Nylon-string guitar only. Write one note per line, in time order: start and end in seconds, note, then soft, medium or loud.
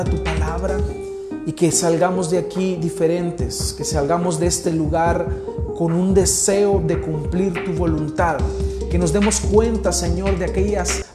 0.06 0.45 G4 loud
0.48 0.64 A#4 medium
0.68 0.85 G#4 medium
0.89 1.28 G4 medium
1.31 1.70 D#4 medium
1.73 2.12 G4 loud
2.15 2.31 A#4 medium
2.35 2.74 G#4 medium
2.77 3.16 G4 medium
3.18 3.35 F4 medium
3.40 3.79 G4 medium
3.81 3.98 A#4 medium
4.02 4.19 G#4 medium
4.22 4.61 G4 medium
4.64 5.03 D#4 medium
5.06 5.45 G4 loud
5.47 5.64 A#4 medium
5.68 6.07 G#4 medium
6.10 6.49 G4 medium
6.52 6.69 F4 medium
6.73 7.12 G4 loud
7.14 7.31 A#4 medium
7.35 7.52 G#4 medium
7.56 7.95 G4 medium
7.98 8.37 D#4 medium
8.39 8.79 G4 loud
8.81 8.98 A#4 medium
9.02 9.41 G#4 medium
9.44 9.83 G4 medium
9.85 10.02 F4 medium
10.06 10.45 G4 medium
10.47 10.64 A#4 medium
10.68 10.85 G#4 medium
10.89 11.02 G4 medium